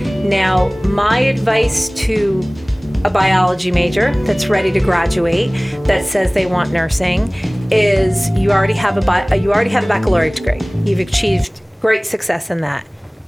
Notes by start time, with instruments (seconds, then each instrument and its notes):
Already playing: tine electric piano D2, reed electric piano C4 E4 F#4
0.05 clean electric guitar D5, snare, closed hi-hat
0.31 clean electric guitar B4, closed hi-hat
0.45 tine electric piano C2, snare, closed hi-hat
0.57 clean electric guitar A4, kick, closed hi-hat
0.71 closed hi-hat
0.84 tine electric piano D2, kick, closed hi-hat
1.10 tine electric piano C2, snare, closed hi-hat
1.37 closed hi-hat
1.50 tine electric piano D3, closed hi-hat
1.63 reed electric piano C4 E4 A4, kick, closed hi-hat
1.76 closed hi-hat
1.89 closed hi-hat
2.03 kick
2.16 snare, closed hi-hat
2.29 tine electric piano D2
2.42 closed hi-hat
2.55 snare, closed hi-hat
2.68 kick, closed hi-hat
2.82 tine electric piano D2, closed hi-hat
2.94 tine electric piano F#2, kick, closed hi-hat
3.08 closed hi-hat
3.20 tine electric piano C2, snare, closed hi-hat
3.47 closed hi-hat
3.62 tine electric piano D2
3.74 tine electric piano D2, reed electric piano C4 E4 F#4, kick, closed hi-hat
3.87 snare, closed hi-hat
4.00 tine electric piano D2, clean electric guitar B4, closed hi-hat
4.14 kick
4.27 clean electric guitar D5, snare, closed hi-hat
4.53 clean electric guitar B4, closed hi-hat
4.67 tine electric piano C2, closed hi-hat
4.80 clean electric guitar A4, kick, closed hi-hat
4.93 closed hi-hat
5.06 tine electric piano D2, kick, closed hi-hat
5.32 tine electric piano C2, snare, closed hi-hat
5.46 snare
5.59 closed hi-hat
5.72 tine electric piano D3, closed hi-hat
5.85 reed electric piano C4 E4 A4, kick, closed hi-hat
5.98 closed hi-hat
6.11 closed hi-hat
6.25 kick
6.38 snare, closed hi-hat
6.52 tine electric piano D2
6.65 closed hi-hat
6.78 closed hi-hat
6.91 kick, closed hi-hat
7.04 tine electric piano D2, closed hi-hat
7.17 tine electric piano F#2, kick, closed hi-hat
7.31 closed hi-hat
7.43 tine electric piano B1, snare, closed hi-hat
7.70 tine electric piano A1, reed electric piano C4 E4 F#4, open hi-hat
7.96 tine electric piano A1, reed electric piano B3 C#4 G4, clean electric guitar F5, kick, closed hi-hat
8.10 closed hi-hat
8.23 tine electric piano A1, closed hi-hat
8.36 kick
8.49 clean electric guitar A5, snare, closed hi-hat
8.75 clean electric guitar F5, closed hi-hat
8.89 tine electric piano G2, closed hi-hat
9.01 clean electric guitar C5, kick, closed hi-hat
9.15 closed hi-hat
9.28 tine electric piano A1, clean electric guitar A4, kick, closed hi-hat
9.54 tine electric piano G2, snare, closed hi-hat
9.81 clean electric guitar A4, closed hi-hat
9.94 tine electric piano A2, closed hi-hat
10.07 reed electric piano B3 C#4 G4, kick, closed hi-hat
10.21 snare, closed hi-hat
10.34 closed hi-hat
10.47 kick
10.60 snare, closed hi-hat
10.74 tine electric piano A1
10.87 closed hi-hat
11.00 closed hi-hat
11.13 clean electric guitar F5, kick, closed hi-hat
11.26 tine electric piano A1, closed hi-hat
11.39 tine electric piano C#2, kick, closed hi-hat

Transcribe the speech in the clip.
Now, my advice to a biology major that's ready to graduate that says they want nursing is you already have a bi- you already have a baccalaureate degree. You've achieved great success in that.